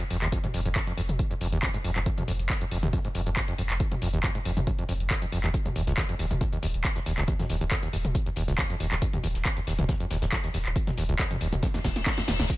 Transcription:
0.00 F2, closed hi-hat
0.10 F1 F2, open hi-hat
0.22 F1 D#2, clap, closed hi-hat
0.32 F2, kick, closed hi-hat
0.44 G#2, closed hi-hat, mid tom
0.54 F1 F2, open hi-hat
0.65 F1 F2, closed hi-hat
0.76 F#2, kick, clap, closed hi-hat
0.87 F2, closed hi-hat
0.97 F1 F2, open hi-hat
1.09 F1, closed hi-hat, mid tom
1.19 kick, closed hi-hat
1.31 F2, closed hi-hat
1.41 F1 F2, open hi-hat
1.52 F1 D#2, closed hi-hat
1.63 F2, kick, clap, closed hi-hat
1.74 G#2, closed hi-hat
1.84 F1 F2, open hi-hat
1.96 F1 F2, clap, closed hi-hat
2.06 F#2, kick, closed hi-hat
2.18 F2, closed hi-hat, mid tom
2.28 F1 F2, open hi-hat
2.39 F1, closed hi-hat
2.50 kick, clap, closed hi-hat
2.61 F2, closed hi-hat
2.71 F1 F2, open hi-hat
2.83 F1 D#2, closed hi-hat, mid tom
2.93 F2, kick, closed hi-hat
3.05 G#2, closed hi-hat
3.15 F1 F2, open hi-hat
3.26 F1 F2, closed hi-hat
3.37 F#2, kick, clap, closed hi-hat
3.48 F2, closed hi-hat
3.58 F1 F2, open hi-hat
3.70 F1, clap, closed hi-hat
3.80 kick, closed hi-hat
3.92 F2, closed hi-hat, mid tom
4.02 F1 F2, open hi-hat
4.13 F1 D#2, closed hi-hat
4.24 F2, kick, clap, closed hi-hat
4.35 G#2, closed hi-hat
4.45 F1 F2, open hi-hat
4.57 F1 F2, closed hi-hat, mid tom
4.67 F#2, kick, closed hi-hat
4.79 F2, closed hi-hat
4.89 F1 F2, open hi-hat
5.00 F1, closed hi-hat
5.11 kick, clap, closed hi-hat
5.22 F2, closed hi-hat
5.32 F1 F2, open hi-hat
5.44 F1 D#2, clap, closed hi-hat
5.54 kick, closed hi-hat
5.66 D#2, closed hi-hat, mid tom
5.76 D#1 D#2, closed hi-hat, open hi-hat
5.87 D#1 C#2, snare, closed hi-hat
5.97 D#2, kick, snare, clap, closed hi-hat
6.09 F2, closed hi-hat
6.19 D#1 D#2, closed hi-hat, open hi-hat
6.30 D#1 D#2, closed hi-hat, mid tom
6.41 F2, kick, closed hi-hat
6.52 D#2, closed hi-hat
6.63 D#1 D#2, snare, closed hi-hat, open hi-hat
6.74 D#1, closed hi-hat
6.84 kick, snare, clap, closed hi-hat
6.96 D#2, snare, closed hi-hat
7.06 D#1 D#2, snare, closed hi-hat, open hi-hat
7.18 D#1 C#2, clap, closed hi-hat
7.27 D#2, kick, closed hi-hat
7.39 F2, snare, closed hi-hat, mid tom
7.49 D#1 D#2, snare, closed hi-hat, open hi-hat
7.61 D#1 D#2, closed hi-hat
7.71 F2, kick, snare, clap, closed hi-hat
7.83 D#2, closed hi-hat
7.93 D#1 D#2, closed hi-hat, open hi-hat
8.05 D#1, closed hi-hat, mid tom
8.15 kick, closed hi-hat
8.26 D#2, closed hi-hat
8.36 D#1 D#2, snare, closed hi-hat, open hi-hat
8.48 D#1 C#2, snare, closed hi-hat
8.58 D#2, kick, snare, clap, closed hi-hat
8.70 F2, closed hi-hat
8.80 D#1 D#2, snare, closed hi-hat, open hi-hat
8.92 D#1 D#2, clap, closed hi-hat
9.02 F2, kick, closed hi-hat
9.13 D#2, closed hi-hat, mid tom
9.24 D#1 D#2, closed hi-hat, open hi-hat
9.34 D#1, snare, closed hi-hat
9.45 kick, snare, clap, closed hi-hat
9.57 D#2, closed hi-hat
9.67 D#1 D#2, snare, closed hi-hat, open hi-hat
9.78 D#1 C#2, closed hi-hat, mid tom
9.89 D#2, kick, snare, closed hi-hat
10.00 F2, closed hi-hat
10.11 D#1 D#2, snare, closed hi-hat, open hi-hat
10.22 D#1 D#2, snare, closed hi-hat
10.32 F2, kick, snare, clap, closed hi-hat
10.44 D#2, snare, closed hi-hat
10.54 D#1 D#2, snare, closed hi-hat, open hi-hat
10.66 D#1, clap, closed hi-hat
10.76 kick, closed hi-hat
10.87 D#2, snare, closed hi-hat, mid tom
10.97 D#1 D#2, snare, closed hi-hat, open hi-hat
11.09 D#1 C#2, closed hi-hat
11.19 D#2, kick, snare, clap, closed hi-hat
11.31 F2, closed hi-hat, mid tom
11.41 D#1 D#2, closed hi-hat, open hi-hat
11.52 D#1 D#2, closed hi-hat, mid tom
11.63 F2, kick, snare, closed hi-hat, reverse cymbal
11.74 D#2, snare, closed hi-hat
11.84 D#1 D#2, kick, snare, closed hi-hat, open hi-hat
11.96 D#1, snare, closed hi-hat
12.06 kick, snare, clap, closed hi-hat
12.18 D#2, snare, closed hi-hat
12.28 D#1 D#2, snare, closed hi-hat, open hi-hat
12.39 D#1 C#2, snare, closed hi-hat
12.50 kick, closed hi-hat, crash

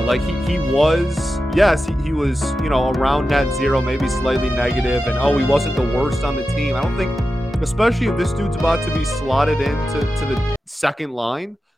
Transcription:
Already playing: A#3 D#4 G#4 A#4 C5 C#5
0.11 C#2 G#2 G#3 C#4 E4 C#5, kick
0.46 C#5, kick
0.82 C#2
1.17 C#2 G#3 C#4 E4 C#5, kick
1.53 C#2, kick
1.88 C#2, kick
2.24 C#2
2.41 G#3 C#4 E4 C#5
2.59 B1, kick
2.94 C2 C3 G#3 F4 G4 C5, kick
3.30 C5, kick
3.65 C2
4.00 C2 G#3 F4 G4 C5, kick
4.36 C2 D#5, kick
4.71 C2 F5, kick
4.78 G5
4.86 F5
5.06 C2 D#5
5.23 G#3 F4 G4 C5
5.42 A1 F5
5.76 A#1 A#3 F4 G#4 C#5, kick
6.12 C#5, kick
6.48 A#1
6.83 A#1 A#3 F4 G#4 A#4, kick
7.18 A#1, kick
7.54 A#1, kick
7.89 A#1
8.06 A#3 F4 G#4 C#5
8.25 G1, kick
8.59 G#1 A#3 D#4 G#4 A#4 D#5, kick
8.68 C5
8.95 kick
9.12 C5
9.23 C5
9.29 G#1 A#4
9.65 G#1 A#3 D#4 G#4 C5, kick
9.82 G#4
10.02 G#1, kick
10.37 G#1, kick
10.52 D#5

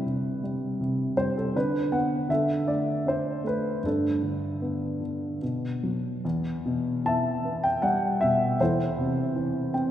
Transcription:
Already playing: C3 G3 E4 B4
0.06 C3
0.44 G3
0.81 C3
1.17 G3 C5
1.37 A4
1.55 D3 D4 B4
1.92 B3 F#5
2.29 D3 A4 E5
2.68 A3 D5
3.07 D4 C5
3.44 A3 B4
3.83 G2 D4 A4
4.23 D3
4.62 B3
5.01 D3
5.42 B2
5.83 F#3
6.25 E2
6.65 B2
7.05 E3 E5 A5
7.45 B3
7.64 G5
7.82 G3 F#5
8.21 B2 E5
8.60 E2 E4 A4 C5
8.98 C3
9.36 E3
9.74 C4 G5

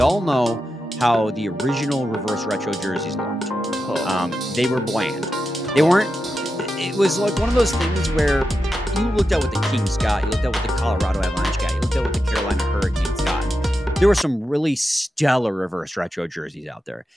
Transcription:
Already playing: D#3 D4 F4 G4 D5 A#5
0.00 D#2, closed hi-hat, tambourine
0.10 D#3 A#3 D4 F4 G5, closed hi-hat
0.33 cross-stick
0.46 D#4 F4 G4 D5, closed hi-hat
0.82 F5
0.92 closed hi-hat
1.01 closed hi-hat
1.14 cross-stick
1.60 cross-stick, closed hi-hat
1.68 G#2 C4 D#4 G4 G#4 A#4
1.83 A#4, closed hi-hat
1.92 G#3, closed hi-hat
2.14 cross-stick
2.28 C4 G4 G#4 A#4, closed hi-hat
2.51 closed hi-hat
2.61 G5
2.73 closed hi-hat
2.82 closed hi-hat
2.96 cross-stick
3.19 C4 G4 G#4 A#4
3.41 cross-stick, closed hi-hat
3.50 C#4 D#4 F4 C5
3.64 closed hi-hat
3.73 C#3 C#4 F4 G#4 C5, closed hi-hat, tambourine
3.82 F4
3.96 C5, cross-stick, tambourine
4.09 C#4 D#4 F4 C5, closed hi-hat, tambourine
4.19 tambourine
4.32 C5, tambourine
4.41 tambourine
4.55 closed hi-hat, tambourine
4.64 A#4, closed hi-hat, tambourine
4.77 cross-stick
4.87 tambourine
5.01 A#4, tambourine
5.09 tambourine
5.23 cross-stick, closed hi-hat
5.32 C#4 D#4 F4 A#4 C5, tambourine
5.46 closed hi-hat, tambourine
5.55 C3 D#3 C4 G4 A#4 D5, closed hi-hat, tambourine
5.68 D5
5.77 cross-stick, tambourine
5.82 D#3
5.90 C4 D4 D#4 A#4, closed hi-hat, tambourine
6.00 C5, tambourine
6.14 closed hi-hat, tambourine
6.24 tambourine
6.37 A#4 D5, closed hi-hat
6.46 closed hi-hat, tambourine
6.59 cross-stick
6.68 G4, tambourine
6.82 tambourine
6.92 tambourine
7.05 C4 D4 D#4 A#4, cross-stick, closed hi-hat, tambourine
7.14 tambourine
7.27 closed hi-hat, tambourine
7.37 D#1 D4 F4 G4 A#4, kick, closed hi-hat, downlifter
7.50 A#1, closed hi-hat
7.60 A#4, cross-stick, closed hi-hat
7.65 G5
7.73 D#2 D4 F4 G4, closed hi-hat
7.82 clap
7.96 A#4, closed hi-hat
8.05 D#1, closed hi-hat
8.19 kick, closed hi-hat
8.28 G4, closed hi-hat
8.41 cross-stick
8.50 kick, closed hi-hat
8.64 G4
8.73 clap
8.87 G#1, cross-stick, closed hi-hat
8.96 C4 G4 G#4 A#4, closed hi-hat
9.19 G#1, kick, closed hi-hat
9.32 D#2 C5, closed hi-hat
9.41 cross-stick, closed hi-hat
9.47 C5
9.55 G#2 C4 G4 A#4, closed hi-hat
9.63 D#5 A#5, clap
9.78 closed hi-hat
9.87 G#1, closed hi-hat
10.00 D#5, kick, closed hi-hat
10.09 closed hi-hat
10.23 cross-stick
10.32 G#1 D#5, kick, closed hi-hat
10.55 clap
10.69 C4 G4 A#4, cross-stick, closed hi-hat
10.78 D#2, closed hi-hat
11.00 C#2 F4 C5, kick, closed hi-hat
11.14 G#1 D#5, closed hi-hat
11.21 C5 C6, cross-stick, closed hi-hat
11.37 G#1 D#4 F4 C5, closed hi-hat
11.46 clap
11.59 C5, closed hi-hat
11.69 C#2, closed hi-hat
11.82 kick, closed hi-hat
11.91 A#4, closed hi-hat
12.05 cross-stick
12.14 kick, closed hi-hat
12.27 A#4
12.37 clap
12.51 C#2, cross-stick, closed hi-hat
12.59 D#4 F4 A#4 C5, closed hi-hat
12.82 C2 D#3, kick, closed hi-hat
12.96 G1 D5, closed hi-hat
13.05 cross-stick, closed hi-hat
13.10 D5
13.19 G1 D4 D#4 A#4, closed hi-hat
13.28 C5 A#5, clap
13.42 closed hi-hat
13.50 C2, closed hi-hat
13.64 A#4, kick, closed hi-hat
13.73 closed hi-hat
13.87 cross-stick
13.96 G4, kick, closed hi-hat

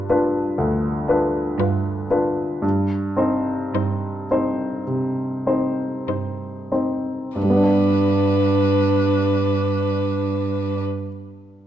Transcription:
Already playing: G2 D4 F4 B4
0.09 D4 F4 B4
0.58 D2
1.08 D4 F4 B4
1.58 G2 F4 B4
2.10 D4 F4 B4
2.62 G2
3.17 C4 D#4 C5
3.74 G2 D#4 C5
4.31 C4 D#4 C5
4.87 C3
5.47 C4 D#4 C5
6.08 G2 D#4 C5
6.72 C4 D#4 C5
7.36 G2 D4 B4
7.43 G3
7.50 B3
7.56 D4
7.64 D5

